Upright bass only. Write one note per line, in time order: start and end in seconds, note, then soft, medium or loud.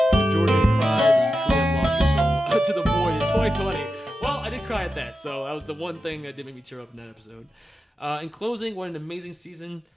0.12 0.60 G2 medium
0.64 0.94 A2 medium
1.49 1.81 E2 medium
1.83 1.99 E2 medium
2.00 2.31 D2 medium
2.85 3.34 A1 medium
3.37 3.67 G1 medium
4.22 4.55 D2 medium
4.57 4.73 D2 medium
4.75 5.05 C2 medium
5.60 6.08 G2 medium
6.11 6.42 A2 loud
6.97 7.29 E2 medium
7.31 7.47 A#1 medium
7.48 7.78 A1 medium